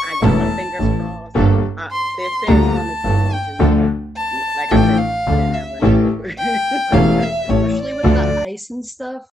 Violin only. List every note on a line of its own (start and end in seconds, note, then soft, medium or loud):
0.00 0.26 C#6 medium
0.24 1.09 A5 medium
1.92 2.18 C6 loud
2.20 2.49 C6 medium
2.47 2.78 A#5 medium
2.76 3.35 A5 medium
3.33 3.61 G5 medium
4.17 4.73 A5 loud
4.71 5.00 G5 medium
4.98 5.55 F5 medium
5.53 5.82 E5 medium
6.38 6.95 G5 loud
6.94 7.24 F5 medium
7.23 7.51 E5 medium
7.50 7.80 C#5 medium
7.79 8.45 D5 loud